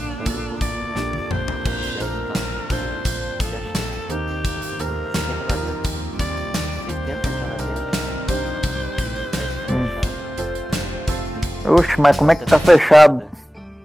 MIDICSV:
0, 0, Header, 1, 6, 480
1, 0, Start_track
1, 0, Tempo, 697674
1, 1141, Time_signature, 4, 2, 24, 8
1, 8797, End_track
2, 0, Start_track
2, 0, Title_t, "Alto saxophone"
2, 0, Program_c, 0, 65
2, 0, Note_on_c, 0, 62, 85
2, 421, Note_off_c, 0, 62, 0
2, 425, Note_on_c, 0, 74, 95
2, 904, Note_on_c, 0, 72, 101
2, 914, Note_off_c, 0, 74, 0
2, 1384, Note_on_c, 0, 70, 91
2, 1394, Note_off_c, 0, 72, 0
2, 1871, Note_on_c, 0, 72, 98
2, 1881, Note_off_c, 0, 70, 0
2, 2346, Note_on_c, 0, 69, 86
2, 2357, Note_off_c, 0, 72, 0
2, 2827, Note_on_c, 0, 67, 90
2, 2838, Note_off_c, 0, 69, 0
2, 3306, Note_on_c, 0, 70, 96
2, 3316, Note_off_c, 0, 67, 0
2, 4078, Note_off_c, 0, 70, 0
2, 4267, Note_on_c, 0, 74, 96
2, 4697, Note_off_c, 0, 74, 0
2, 4697, Note_on_c, 0, 74, 69
2, 4744, Note_on_c, 0, 72, 97
2, 4755, Note_off_c, 0, 74, 0
2, 5180, Note_off_c, 0, 72, 0
2, 5180, Note_on_c, 0, 72, 66
2, 5226, Note_on_c, 0, 70, 89
2, 5236, Note_off_c, 0, 72, 0
2, 5697, Note_on_c, 0, 72, 102
2, 5707, Note_off_c, 0, 70, 0
2, 6662, Note_on_c, 0, 74, 92
2, 6672, Note_off_c, 0, 72, 0
2, 6906, Note_on_c, 0, 72, 83
2, 6917, Note_off_c, 0, 74, 0
2, 7624, Note_off_c, 0, 72, 0
2, 8797, End_track
3, 0, Start_track
3, 0, Title_t, "Grand piano"
3, 0, Program_c, 1, 0
3, 0, Control_c, 1, 64, 127
3, 0, Note_on_c, 1, 46, 61
3, 0, Note_on_c, 1, 58, 72
3, 0, Note_on_c, 1, 62, 64
3, 0, Note_on_c, 1, 65, 64
3, 0, Note_on_c, 1, 69, 76
3, 177, Note_off_c, 1, 58, 0
3, 177, Note_on_c, 1, 58, 78
3, 180, Note_off_c, 1, 62, 0
3, 180, Note_on_c, 1, 62, 70
3, 181, Note_off_c, 1, 65, 0
3, 181, Note_on_c, 1, 65, 70
3, 183, Note_off_c, 1, 69, 0
3, 183, Note_on_c, 1, 69, 87
3, 569, Note_off_c, 1, 58, 0
3, 571, Note_off_c, 1, 62, 0
3, 571, Note_off_c, 1, 65, 0
3, 572, Note_off_c, 1, 69, 0
3, 657, Note_on_c, 1, 58, 70
3, 657, Note_on_c, 1, 62, 65
3, 661, Note_on_c, 1, 65, 67
3, 663, Note_on_c, 1, 67, 78
3, 1049, Note_off_c, 1, 58, 0
3, 1049, Note_off_c, 1, 62, 0
3, 1051, Note_off_c, 1, 65, 0
3, 1053, Note_off_c, 1, 67, 0
3, 1135, Note_on_c, 1, 60, 68
3, 1140, Note_on_c, 1, 62, 61
3, 1141, Note_off_c, 1, 46, 0
3, 1141, Note_on_c, 1, 46, 58
3, 1142, Note_on_c, 1, 65, 64
3, 1145, Note_on_c, 1, 70, 74
3, 1150, Control_c, 1, 64, 0
3, 1260, Control_c, 1, 64, 127
3, 1333, Note_off_c, 1, 60, 0
3, 1335, Note_off_c, 1, 62, 0
3, 1337, Note_off_c, 1, 65, 0
3, 1338, Note_off_c, 1, 70, 0
3, 1374, Note_on_c, 1, 60, 65
3, 1378, Note_on_c, 1, 62, 64
3, 1382, Note_on_c, 1, 65, 60
3, 1384, Note_on_c, 1, 70, 76
3, 1768, Note_off_c, 1, 60, 0
3, 1770, Note_off_c, 1, 62, 0
3, 1772, Note_off_c, 1, 65, 0
3, 1773, Note_off_c, 1, 70, 0
3, 1834, Note_off_c, 1, 46, 0
3, 1859, Note_on_c, 1, 60, 67
3, 1864, Note_on_c, 1, 62, 66
3, 1864, Note_on_c, 1, 65, 67
3, 1867, Note_on_c, 1, 69, 75
3, 2641, Note_off_c, 1, 60, 0
3, 2643, Note_off_c, 1, 62, 0
3, 2643, Note_off_c, 1, 65, 0
3, 2645, Note_off_c, 1, 69, 0
3, 2817, Note_on_c, 1, 60, 68
3, 2819, Note_on_c, 1, 63, 64
3, 2822, Note_on_c, 1, 51, 57
3, 2823, Note_on_c, 1, 67, 67
3, 2826, Note_on_c, 1, 70, 77
3, 2830, Control_c, 1, 64, 0
3, 2953, Control_c, 1, 64, 127
3, 3209, Note_off_c, 1, 60, 0
3, 3211, Note_off_c, 1, 63, 0
3, 3212, Note_off_c, 1, 67, 0
3, 3214, Note_off_c, 1, 70, 0
3, 3298, Note_on_c, 1, 60, 68
3, 3301, Note_on_c, 1, 63, 62
3, 3304, Note_on_c, 1, 67, 65
3, 3306, Note_on_c, 1, 70, 71
3, 3514, Note_off_c, 1, 51, 0
3, 3690, Note_off_c, 1, 60, 0
3, 3691, Note_off_c, 1, 63, 0
3, 3693, Note_off_c, 1, 67, 0
3, 3694, Note_off_c, 1, 70, 0
3, 3777, Note_on_c, 1, 60, 69
3, 3781, Note_on_c, 1, 63, 66
3, 3782, Note_on_c, 1, 67, 62
3, 3784, Note_on_c, 1, 70, 76
3, 4560, Note_off_c, 1, 60, 0
3, 4562, Note_off_c, 1, 63, 0
3, 4562, Note_off_c, 1, 67, 0
3, 4563, Note_off_c, 1, 70, 0
3, 4977, Note_on_c, 1, 62, 74
3, 4982, Note_on_c, 1, 48, 66
3, 4982, Note_on_c, 1, 63, 67
3, 4983, Note_on_c, 1, 67, 64
3, 4987, Note_on_c, 1, 72, 82
3, 4990, Control_c, 1, 64, 0
3, 5108, Control_c, 1, 64, 127
3, 5174, Note_off_c, 1, 62, 0
3, 5177, Note_off_c, 1, 63, 0
3, 5177, Note_off_c, 1, 67, 0
3, 5179, Note_off_c, 1, 72, 0
3, 5214, Note_on_c, 1, 62, 71
3, 5216, Note_on_c, 1, 63, 63
3, 5219, Note_on_c, 1, 67, 65
3, 5222, Note_on_c, 1, 72, 76
3, 5608, Note_off_c, 1, 62, 0
3, 5609, Note_off_c, 1, 63, 0
3, 5611, Note_off_c, 1, 67, 0
3, 5612, Note_off_c, 1, 72, 0
3, 5674, Note_off_c, 1, 48, 0
3, 5701, Note_on_c, 1, 62, 70
3, 5703, Note_on_c, 1, 63, 69
3, 5706, Note_on_c, 1, 67, 64
3, 5708, Note_on_c, 1, 72, 79
3, 6482, Note_off_c, 1, 62, 0
3, 6483, Note_off_c, 1, 63, 0
3, 6484, Note_off_c, 1, 67, 0
3, 6485, Note_off_c, 1, 72, 0
3, 6658, Note_on_c, 1, 60, 76
3, 6662, Note_on_c, 1, 65, 68
3, 6663, Note_on_c, 1, 69, 65
3, 6667, Note_on_c, 1, 72, 84
3, 6670, Control_c, 1, 64, 0
3, 6794, Control_c, 1, 64, 127
3, 7050, Note_off_c, 1, 60, 0
3, 7052, Note_off_c, 1, 65, 0
3, 7052, Note_off_c, 1, 69, 0
3, 7054, Note_off_c, 1, 72, 0
3, 7138, Note_on_c, 1, 60, 70
3, 7141, Note_on_c, 1, 65, 65
3, 7144, Note_on_c, 1, 69, 68
3, 7145, Note_on_c, 1, 72, 76
3, 7530, Note_off_c, 1, 60, 0
3, 7532, Note_off_c, 1, 65, 0
3, 7533, Note_off_c, 1, 69, 0
3, 7534, Note_off_c, 1, 72, 0
3, 7619, Note_on_c, 1, 60, 84
3, 7623, Note_on_c, 1, 65, 80
3, 7625, Note_on_c, 1, 69, 82
3, 7629, Note_on_c, 1, 72, 96
3, 8400, Note_off_c, 1, 60, 0
3, 8403, Note_off_c, 1, 65, 0
3, 8404, Note_off_c, 1, 69, 0
3, 8406, Note_off_c, 1, 72, 0
3, 8797, End_track
4, 0, Start_track
4, 0, Title_t, "Analog synth pad"
4, 0, Program_c, 2, 89
4, 0, Note_on_c, 2, 58, 71
4, 0, Note_on_c, 2, 62, 84
4, 0, Note_on_c, 2, 69, 76
4, 1121, Note_off_c, 2, 58, 0
4, 1121, Note_off_c, 2, 69, 0
4, 1122, Note_off_c, 2, 62, 0
4, 1140, Note_on_c, 2, 58, 75
4, 1140, Note_on_c, 2, 62, 81
4, 1141, Note_on_c, 2, 60, 68
4, 2804, Note_off_c, 2, 62, 0
4, 2819, Note_on_c, 2, 65, 68
4, 2820, Note_on_c, 2, 51, 76
4, 2820, Note_on_c, 2, 67, 84
4, 4953, Note_off_c, 2, 58, 0
4, 4959, Note_off_c, 2, 51, 0
4, 4959, Note_off_c, 2, 65, 0
4, 4977, Note_on_c, 2, 51, 73
4, 4978, Note_on_c, 2, 74, 72
4, 4980, Note_on_c, 2, 48, 74
4, 6633, Note_off_c, 2, 67, 0
4, 6642, Note_off_c, 2, 51, 0
4, 6643, Note_off_c, 2, 74, 0
4, 6644, Note_off_c, 2, 48, 0
4, 6667, Note_on_c, 2, 65, 84
4, 6668, Note_on_c, 2, 57, 79
4, 8793, Note_off_c, 2, 60, 0
4, 8797, Note_off_c, 2, 57, 0
4, 8797, Note_off_c, 2, 65, 0
4, 8797, End_track
5, 0, Start_track
5, 0, Title_t, "FM bass"
5, 0, Program_c, 3, 39
5, 0, Note_on_c, 3, 34, 92
5, 112, Note_off_c, 3, 34, 0
5, 179, Note_on_c, 3, 34, 96
5, 353, Note_off_c, 3, 34, 0
5, 418, Note_on_c, 3, 33, 82
5, 592, Note_off_c, 3, 33, 0
5, 658, Note_on_c, 3, 34, 95
5, 832, Note_off_c, 3, 34, 0
5, 899, Note_on_c, 3, 34, 97
5, 1073, Note_off_c, 3, 34, 0
5, 1139, Note_on_c, 3, 34, 102
5, 1313, Note_off_c, 3, 34, 0
5, 1380, Note_on_c, 3, 34, 91
5, 1553, Note_off_c, 3, 34, 0
5, 1620, Note_on_c, 3, 34, 98
5, 1793, Note_off_c, 3, 34, 0
5, 1859, Note_on_c, 3, 34, 95
5, 2032, Note_off_c, 3, 34, 0
5, 2101, Note_on_c, 3, 34, 98
5, 2274, Note_off_c, 3, 34, 0
5, 2339, Note_on_c, 3, 33, 88
5, 2512, Note_off_c, 3, 33, 0
5, 2577, Note_on_c, 3, 34, 96
5, 2751, Note_off_c, 3, 34, 0
5, 2817, Note_on_c, 3, 39, 99
5, 3164, Note_off_c, 3, 39, 0
5, 3300, Note_on_c, 3, 39, 101
5, 3473, Note_off_c, 3, 39, 0
5, 3543, Note_on_c, 3, 39, 94
5, 3715, Note_off_c, 3, 39, 0
5, 3780, Note_on_c, 3, 39, 103
5, 3953, Note_off_c, 3, 39, 0
5, 4023, Note_on_c, 3, 39, 97
5, 4195, Note_off_c, 3, 39, 0
5, 4262, Note_on_c, 3, 39, 84
5, 4434, Note_off_c, 3, 39, 0
5, 4501, Note_on_c, 3, 39, 102
5, 4674, Note_off_c, 3, 39, 0
5, 4739, Note_on_c, 3, 39, 100
5, 4912, Note_off_c, 3, 39, 0
5, 4981, Note_on_c, 3, 36, 110
5, 5154, Note_off_c, 3, 36, 0
5, 5221, Note_on_c, 3, 36, 100
5, 5394, Note_off_c, 3, 36, 0
5, 5458, Note_on_c, 3, 36, 94
5, 5632, Note_off_c, 3, 36, 0
5, 5699, Note_on_c, 3, 36, 98
5, 5873, Note_off_c, 3, 36, 0
5, 5943, Note_on_c, 3, 36, 109
5, 6115, Note_off_c, 3, 36, 0
5, 6181, Note_on_c, 3, 34, 97
5, 6354, Note_off_c, 3, 34, 0
5, 6423, Note_on_c, 3, 36, 100
5, 6595, Note_off_c, 3, 36, 0
5, 6663, Note_on_c, 3, 29, 106
5, 7008, Note_off_c, 3, 29, 0
5, 7142, Note_on_c, 3, 29, 92
5, 7314, Note_off_c, 3, 29, 0
5, 7378, Note_on_c, 3, 29, 110
5, 7552, Note_off_c, 3, 29, 0
5, 7621, Note_on_c, 3, 29, 103
5, 7794, Note_off_c, 3, 29, 0
5, 7864, Note_on_c, 3, 29, 100
5, 8035, Note_off_c, 3, 29, 0
5, 8101, Note_on_c, 3, 29, 88
5, 8274, Note_off_c, 3, 29, 0
5, 8336, Note_on_c, 3, 29, 102
5, 8511, Note_off_c, 3, 29, 0
5, 8577, Note_on_c, 3, 29, 105
5, 8751, Note_off_c, 3, 29, 0
5, 8797, End_track
6, 0, Start_track
6, 0, Title_t, "Drums"
6, 178, Note_on_c, 9, 42, 88
6, 181, Note_on_c, 9, 36, 89
6, 246, Note_off_c, 9, 42, 0
6, 249, Note_off_c, 9, 36, 0
6, 419, Note_on_c, 9, 42, 67
6, 420, Note_on_c, 9, 36, 75
6, 488, Note_off_c, 9, 42, 0
6, 489, Note_off_c, 9, 36, 0
6, 660, Note_on_c, 9, 38, 49
6, 728, Note_off_c, 9, 38, 0
6, 780, Note_on_c, 9, 48, 53
6, 849, Note_off_c, 9, 48, 0
6, 899, Note_on_c, 9, 45, 81
6, 968, Note_off_c, 9, 45, 0
6, 1019, Note_on_c, 9, 43, 84
6, 1088, Note_off_c, 9, 43, 0
6, 1139, Note_on_c, 9, 36, 93
6, 1139, Note_on_c, 9, 49, 84
6, 1141, Note_on_c, 9, 54, 46
6, 1207, Note_off_c, 9, 49, 0
6, 1208, Note_off_c, 9, 36, 0
6, 1210, Note_off_c, 9, 54, 0
6, 1257, Note_on_c, 9, 42, 49
6, 1326, Note_off_c, 9, 42, 0
6, 1376, Note_on_c, 9, 54, 49
6, 1379, Note_on_c, 9, 42, 76
6, 1445, Note_off_c, 9, 54, 0
6, 1448, Note_off_c, 9, 42, 0
6, 1616, Note_on_c, 9, 38, 104
6, 1619, Note_on_c, 9, 42, 91
6, 1619, Note_on_c, 9, 54, 74
6, 1685, Note_off_c, 9, 38, 0
6, 1688, Note_off_c, 9, 42, 0
6, 1688, Note_off_c, 9, 54, 0
6, 1857, Note_on_c, 9, 42, 74
6, 1857, Note_on_c, 9, 54, 43
6, 1859, Note_on_c, 9, 36, 75
6, 1926, Note_off_c, 9, 42, 0
6, 1926, Note_off_c, 9, 54, 0
6, 1928, Note_off_c, 9, 36, 0
6, 2096, Note_on_c, 9, 54, 41
6, 2098, Note_on_c, 9, 42, 90
6, 2100, Note_on_c, 9, 36, 90
6, 2165, Note_off_c, 9, 54, 0
6, 2167, Note_off_c, 9, 42, 0
6, 2169, Note_off_c, 9, 36, 0
6, 2215, Note_on_c, 9, 54, 30
6, 2284, Note_off_c, 9, 54, 0
6, 2337, Note_on_c, 9, 54, 43
6, 2339, Note_on_c, 9, 36, 83
6, 2339, Note_on_c, 9, 42, 66
6, 2406, Note_off_c, 9, 54, 0
6, 2408, Note_off_c, 9, 36, 0
6, 2408, Note_off_c, 9, 42, 0
6, 2578, Note_on_c, 9, 42, 88
6, 2578, Note_on_c, 9, 54, 82
6, 2579, Note_on_c, 9, 38, 102
6, 2647, Note_off_c, 9, 42, 0
6, 2647, Note_off_c, 9, 54, 0
6, 2648, Note_off_c, 9, 38, 0
6, 2701, Note_on_c, 9, 54, 44
6, 2769, Note_off_c, 9, 54, 0
6, 2819, Note_on_c, 9, 42, 70
6, 2888, Note_off_c, 9, 42, 0
6, 2941, Note_on_c, 9, 54, 27
6, 3010, Note_off_c, 9, 54, 0
6, 3059, Note_on_c, 9, 36, 90
6, 3059, Note_on_c, 9, 42, 74
6, 3060, Note_on_c, 9, 54, 43
6, 3128, Note_off_c, 9, 36, 0
6, 3128, Note_off_c, 9, 42, 0
6, 3129, Note_off_c, 9, 54, 0
6, 3178, Note_on_c, 9, 42, 52
6, 3247, Note_off_c, 9, 42, 0
6, 3299, Note_on_c, 9, 42, 73
6, 3300, Note_on_c, 9, 54, 47
6, 3367, Note_off_c, 9, 42, 0
6, 3369, Note_off_c, 9, 54, 0
6, 3537, Note_on_c, 9, 54, 73
6, 3539, Note_on_c, 9, 38, 99
6, 3542, Note_on_c, 9, 42, 84
6, 3606, Note_off_c, 9, 54, 0
6, 3607, Note_off_c, 9, 38, 0
6, 3610, Note_off_c, 9, 42, 0
6, 3780, Note_on_c, 9, 42, 79
6, 3780, Note_on_c, 9, 54, 43
6, 3781, Note_on_c, 9, 36, 82
6, 3848, Note_off_c, 9, 42, 0
6, 3849, Note_off_c, 9, 54, 0
6, 3850, Note_off_c, 9, 36, 0
6, 3899, Note_on_c, 9, 54, 34
6, 3968, Note_off_c, 9, 54, 0
6, 4016, Note_on_c, 9, 54, 42
6, 4022, Note_on_c, 9, 36, 90
6, 4022, Note_on_c, 9, 42, 91
6, 4085, Note_off_c, 9, 54, 0
6, 4090, Note_off_c, 9, 42, 0
6, 4091, Note_off_c, 9, 36, 0
6, 4261, Note_on_c, 9, 36, 79
6, 4261, Note_on_c, 9, 54, 45
6, 4262, Note_on_c, 9, 42, 70
6, 4330, Note_off_c, 9, 36, 0
6, 4330, Note_off_c, 9, 54, 0
6, 4331, Note_off_c, 9, 42, 0
6, 4382, Note_on_c, 9, 54, 36
6, 4451, Note_off_c, 9, 54, 0
6, 4500, Note_on_c, 9, 54, 80
6, 4502, Note_on_c, 9, 38, 100
6, 4502, Note_on_c, 9, 42, 87
6, 4569, Note_off_c, 9, 54, 0
6, 4571, Note_off_c, 9, 38, 0
6, 4571, Note_off_c, 9, 42, 0
6, 4623, Note_on_c, 9, 54, 44
6, 4692, Note_off_c, 9, 54, 0
6, 4743, Note_on_c, 9, 42, 72
6, 4812, Note_off_c, 9, 42, 0
6, 4862, Note_on_c, 9, 54, 25
6, 4931, Note_off_c, 9, 54, 0
6, 4981, Note_on_c, 9, 36, 96
6, 4981, Note_on_c, 9, 42, 78
6, 4981, Note_on_c, 9, 54, 48
6, 5049, Note_off_c, 9, 42, 0
6, 5050, Note_off_c, 9, 36, 0
6, 5050, Note_off_c, 9, 54, 0
6, 5220, Note_on_c, 9, 42, 79
6, 5222, Note_on_c, 9, 54, 50
6, 5288, Note_off_c, 9, 42, 0
6, 5291, Note_off_c, 9, 54, 0
6, 5339, Note_on_c, 9, 42, 49
6, 5408, Note_off_c, 9, 42, 0
6, 5456, Note_on_c, 9, 38, 108
6, 5459, Note_on_c, 9, 42, 88
6, 5462, Note_on_c, 9, 54, 75
6, 5525, Note_off_c, 9, 38, 0
6, 5528, Note_off_c, 9, 42, 0
6, 5531, Note_off_c, 9, 54, 0
6, 5699, Note_on_c, 9, 42, 76
6, 5701, Note_on_c, 9, 36, 78
6, 5701, Note_on_c, 9, 54, 46
6, 5767, Note_off_c, 9, 42, 0
6, 5769, Note_off_c, 9, 36, 0
6, 5770, Note_off_c, 9, 54, 0
6, 5819, Note_on_c, 9, 54, 33
6, 5888, Note_off_c, 9, 54, 0
6, 5938, Note_on_c, 9, 42, 89
6, 5938, Note_on_c, 9, 54, 41
6, 5942, Note_on_c, 9, 36, 93
6, 6006, Note_off_c, 9, 54, 0
6, 6007, Note_off_c, 9, 42, 0
6, 6011, Note_off_c, 9, 36, 0
6, 6059, Note_on_c, 9, 54, 29
6, 6128, Note_off_c, 9, 54, 0
6, 6179, Note_on_c, 9, 54, 47
6, 6180, Note_on_c, 9, 42, 67
6, 6181, Note_on_c, 9, 36, 83
6, 6248, Note_off_c, 9, 54, 0
6, 6249, Note_off_c, 9, 42, 0
6, 6250, Note_off_c, 9, 36, 0
6, 6300, Note_on_c, 9, 54, 34
6, 6369, Note_off_c, 9, 54, 0
6, 6418, Note_on_c, 9, 54, 82
6, 6420, Note_on_c, 9, 42, 84
6, 6421, Note_on_c, 9, 38, 106
6, 6487, Note_off_c, 9, 54, 0
6, 6489, Note_off_c, 9, 42, 0
6, 6490, Note_off_c, 9, 38, 0
6, 6538, Note_on_c, 9, 54, 46
6, 6606, Note_off_c, 9, 54, 0
6, 6661, Note_on_c, 9, 42, 75
6, 6730, Note_off_c, 9, 42, 0
6, 6900, Note_on_c, 9, 36, 99
6, 6900, Note_on_c, 9, 42, 77
6, 6901, Note_on_c, 9, 54, 49
6, 6968, Note_off_c, 9, 42, 0
6, 6969, Note_off_c, 9, 36, 0
6, 6970, Note_off_c, 9, 54, 0
6, 7138, Note_on_c, 9, 42, 76
6, 7139, Note_on_c, 9, 54, 47
6, 7207, Note_off_c, 9, 42, 0
6, 7208, Note_off_c, 9, 54, 0
6, 7260, Note_on_c, 9, 42, 51
6, 7329, Note_off_c, 9, 42, 0
6, 7379, Note_on_c, 9, 38, 107
6, 7379, Note_on_c, 9, 54, 75
6, 7382, Note_on_c, 9, 42, 93
6, 7448, Note_off_c, 9, 38, 0
6, 7448, Note_off_c, 9, 54, 0
6, 7451, Note_off_c, 9, 42, 0
6, 7619, Note_on_c, 9, 42, 81
6, 7621, Note_on_c, 9, 36, 80
6, 7621, Note_on_c, 9, 54, 46
6, 7688, Note_off_c, 9, 42, 0
6, 7690, Note_off_c, 9, 36, 0
6, 7690, Note_off_c, 9, 54, 0
6, 7742, Note_on_c, 9, 54, 32
6, 7810, Note_off_c, 9, 54, 0
6, 7860, Note_on_c, 9, 42, 89
6, 7860, Note_on_c, 9, 54, 41
6, 7862, Note_on_c, 9, 36, 91
6, 7929, Note_off_c, 9, 42, 0
6, 7929, Note_off_c, 9, 54, 0
6, 7931, Note_off_c, 9, 36, 0
6, 7981, Note_on_c, 9, 54, 31
6, 8050, Note_off_c, 9, 54, 0
6, 8099, Note_on_c, 9, 42, 71
6, 8101, Note_on_c, 9, 36, 83
6, 8102, Note_on_c, 9, 54, 44
6, 8168, Note_off_c, 9, 42, 0
6, 8170, Note_off_c, 9, 36, 0
6, 8171, Note_off_c, 9, 54, 0
6, 8340, Note_on_c, 9, 38, 56
6, 8341, Note_on_c, 9, 54, 78
6, 8409, Note_off_c, 9, 38, 0
6, 8410, Note_off_c, 9, 54, 0
6, 8463, Note_on_c, 9, 54, 48
6, 8531, Note_off_c, 9, 54, 0
6, 8581, Note_on_c, 9, 38, 86
6, 8650, Note_off_c, 9, 38, 0
6, 8699, Note_on_c, 9, 38, 89
6, 8701, Note_on_c, 9, 54, 27
6, 8768, Note_off_c, 9, 38, 0
6, 8769, Note_off_c, 9, 54, 0
6, 8797, End_track
0, 0, End_of_file